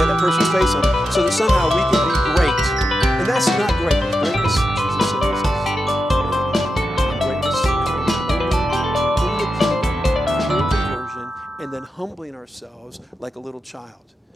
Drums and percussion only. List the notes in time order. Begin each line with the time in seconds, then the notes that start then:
0.18 ride
0.40 snare, ride
0.62 kick, snare, ride
0.84 kick, snare, ride
1.06 ride
1.27 ride
1.49 kick, crash
1.71 ride
1.93 snare, ride
2.15 kick, snare, ride
2.37 kick, ride
2.59 kick, ride
2.81 kick, ride
3.03 kick, ride
3.25 ride
3.47 snare, ride
3.69 kick, snare, ride
3.91 kick, ride
4.12 ride
4.24 snare
4.34 mid tom
4.45 floor tom
4.56 kick, closed hi-hat
4.79 closed hi-hat
5.01 snare, closed hi-hat
5.23 kick, closed hi-hat
5.44 kick, snare, closed hi-hat
5.66 closed hi-hat
5.88 snare, closed hi-hat
6.10 kick, closed hi-hat
6.32 closed hi-hat
6.55 snare, closed hi-hat
6.76 kick, closed hi-hat
6.98 kick, snare, closed hi-hat
7.21 snare, closed hi-hat
7.42 closed hi-hat
7.63 kick, closed hi-hat
7.86 closed hi-hat
8.08 snare, closed hi-hat
8.29 kick, closed hi-hat
8.51 kick, closed hi-hat
8.73 closed hi-hat
8.96 snare, closed hi-hat
9.17 kick, closed hi-hat
9.39 closed hi-hat
9.61 snare, closed hi-hat
9.84 kick, closed hi-hat
10.05 kick, closed hi-hat
10.28 closed hi-hat
10.39 snare
10.49 mid tom
10.59 floor tom
10.70 kick, crash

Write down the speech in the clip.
had that person's face on it, so that somehow we can be great. And that's not greatness. Greatness, Jesus says, is humility. And greatness comes only in the kingdom through conversion and then humbling ourselves like a little child.